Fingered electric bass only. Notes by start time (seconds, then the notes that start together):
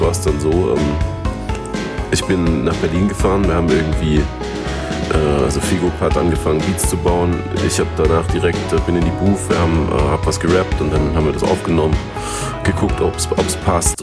0.03 F#2
0.76 E2
1.01 F#1
1.25 G#1
1.99 G#1
2.71 A1
2.96 A1
3.20 B1
3.93 B1
4.66 C#2
4.90 D#2
5.14 E1
5.38 E1
5.62 E2
5.87 D#2
6.11 E2
6.36 E1
6.84 E1
7.08 F#1
7.33 F#1
7.57 F#2
7.82 E2
8.05 F#2
8.29 F#1
8.78 E1
9.02 F#1
9.27 F#1
9.51 F#2
9.75 E2
9.99 F#2
10.23 F#1
10.72 F#1
10.96 G#1
11.20 G#1
11.45 G#2
11.69 F#2
11.93 G#2
12.17 G#1
12.65 F#1
12.90 E1
13.14 E1
13.38 E2
13.61 D#2
13.86 E2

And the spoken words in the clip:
war es dann so, ähm, ich bin nach Berlin gefahren, wir haben irgendwie, äh, also Figo hat angefangen Beats zu bauen. Ich habe danach direkt, äh, bin in die Booth, wir haben, äh, hab was gerappt und dann haben wir das aufgenommen, geguckt, ob's ob's passt